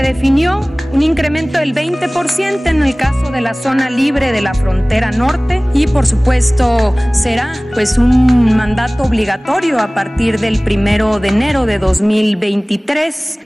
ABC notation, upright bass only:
X:1
M:4/4
L:1/16
Q:"Swing 16ths" 1/4=80
K:C#m
V:1 name="Upright bass" clef=bass
C,,6 E,,2 z6 C,, z | B,,, z4 z D,,2 F,,,2 B,,,4- B,,, B,,,- | B,,,6 D,,4 F,,, B,,,3 B,,,2 | C,, z4 z E,,2 G,,,2 C,,4- C,, C,, |]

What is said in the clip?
definió un incremento del 20% en el caso de la zona libre de la frontera norte y por supuesto será pues un mandato obligatorio a partir del primero de enero de 2023.